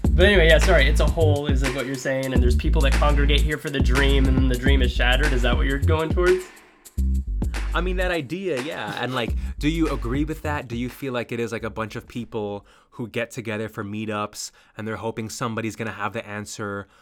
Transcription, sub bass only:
X:1
M:4/4
L:1/16
Q:"Swing 16ths" 1/4=104
K:Gm
V:1 name="Sub bass" clef=bass
D,, z A,,,6 G,, z6 z | D,, z A,,,6 z2 A,,,3 C,, z2 | C,, z G,,,6 F,, z6 z | C,, z G,,,6 z8 |
C,, z G,,,6 F,, z6 z | C,, z G,,,6 z8 |]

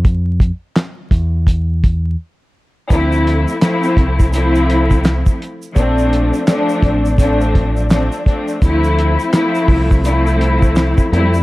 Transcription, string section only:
X:1
M:4/4
L:1/8
Q:"Swing 16ths" 1/4=84
K:Dm
V:1 name="String section"
z8 | [F,A,CE]2 [F,A,CE]2 [F,A,CE]3 z | [F,A,CD]2 [F,A,CD]2 [F,A,CD]2 [F,A,CD] [F,A,CD] | [F,A,CE]2 [F,A,CE]2 [F,A,CE]3 [G,A,CE] |]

